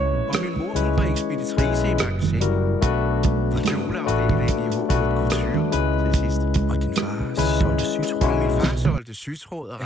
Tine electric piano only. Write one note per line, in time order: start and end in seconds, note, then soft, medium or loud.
0.00 0.52 G#3 medium
0.00 0.53 C#4 medium
0.00 0.53 E4 medium
0.00 0.53 B4 medium
0.74 1.47 G#3 medium
0.74 1.47 C#4 medium
0.74 1.47 E4 medium
0.74 1.48 B4 medium
1.57 1.99 G#3 medium
1.57 1.99 C#4 medium
1.57 2.00 E4 medium
1.57 2.00 B4 medium
2.40 2.77 G3 medium
2.40 2.77 E4 medium
2.40 2.77 F#4 medium
2.40 2.77 A#4 medium
2.81 3.90 A3 loud
2.81 3.90 D4 medium
2.81 3.91 F#4 medium
2.81 3.91 B4 loud
4.06 4.79 A3 medium
4.06 4.79 D4 medium
4.06 4.79 F#4 medium
4.06 4.79 B4 medium
4.89 5.72 A3 medium
4.89 5.72 D4 medium
4.89 5.73 F#4 medium
4.89 5.72 B4 medium
5.71 7.16 G#3 medium
5.71 7.16 C#4 medium
5.71 7.16 E4 medium
5.71 7.17 B4 medium
7.37 8.10 G#3 medium
7.37 8.10 C#4 medium
7.37 8.10 E4 medium
7.37 8.11 B4 medium
8.21 8.62 G#3 medium
8.21 8.63 C#4 medium
8.21 8.63 E4 medium
8.21 8.63 F#4 medium